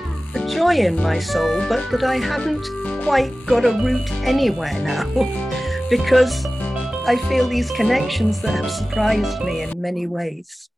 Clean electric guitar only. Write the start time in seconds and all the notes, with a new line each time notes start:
3.50 B4
3.66 E5
3.79 D5
3.95 D5
4.28 E5
4.43 D5
4.88 A4
5.21 G4
5.52 C5
5.99 C5
6.14 E5
6.31 D5
6.45 D5
6.76 E5
6.93 C5
7.40 D5
7.70 C5
8.00 D5
8.47 C5
8.63 E5
8.78 D5
8.93 D5
9.24 E5
9.41 D5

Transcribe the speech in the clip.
a joy in my soul, but that I haven't quite got a root anywhere now because I feel these connections that have surprised me in many ways.